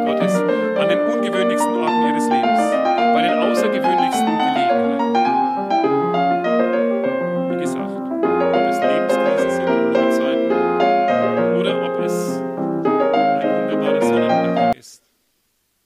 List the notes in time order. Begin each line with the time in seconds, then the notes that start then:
0.07 G4 D#5
0.20 F#3 D5
0.35 D4 A#4
0.49 A3 C5
0.62 A4
0.76 G3 D5
0.91 D4
1.05 A#3
1.19 G4
1.33 A#3 D5
1.48 D4
1.60 A#3 A#5
1.75 F4
1.87 A#3 A5
2.04 D4
2.17 A#3
2.31 F4 G5
2.43 A3 F5
2.58 D#4 D5
2.72 C4 D#5
2.85 F4 G5
2.98 A#3 F5
3.14 D4
3.28 A#3 D#5
3.42 F4 D5
3.57 G#3 C5
3.72 C4
3.84 F4 G#5
3.98 C4 G5
4.13 A3 F#5
4.27 D#4 A5
4.40 C4 F#5
4.56 F4 F5
4.69 A#3 C#5
4.84 C#4
4.99 A#3 A#5
5.15 F4 G5
5.25 C3 G#5
5.42 C4
5.57 G3
5.70 E4 G5
5.84 C#3 G#4
6.01 F3
6.14 C#4 F5
6.31 F4
6.44 A#3 D#5
6.59 F4 C5
6.73 A#3 C#5
6.90 G4
7.04 C3 C5
7.21 F3
7.36 C4
7.50 F4
7.65 C3
7.79 G3
7.95 C4
8.11 E4
8.23 F2 F4 G#4
8.40 A#4 C#5
8.53 G#3 C4 F4 C#5 F5
8.82 G#3 C4 F4 C5 D#5
9.09 G#3 C4 F4 G#4 C5
9.26 A#4 C#5
9.38 F2 G4 C5
9.67 A#3 C4 E4 G4 A#4
9.95 A#3 C4 E4 G4 C5
10.24 A#3 C4 E4
10.50 F2 F4 G#4
10.80 G#3 C4 F4 C#5 F5
11.08 A#2 C5 D#5
11.22 G#4 C5
11.37 F3 A#3 F4 A#4 C#5
11.67 C3 G#4 C5
11.98 F3 G#3 F4
12.28 C3
12.57 E3 G3 C4
12.85 C3 D#4 G#4
13.00 A#4 C#5
13.14 D#3 G#3 C4 C#5 F5
13.42 D#3 G#3 C4 C5 D#5
13.71 D#3 G#3 C4
13.86 A#4 C#5
14.01 A#2 F4 A#4
14.17 C5 D#5
14.29 F3 A#3 C#4 D#5 G5
14.57 A#2 C#5 F5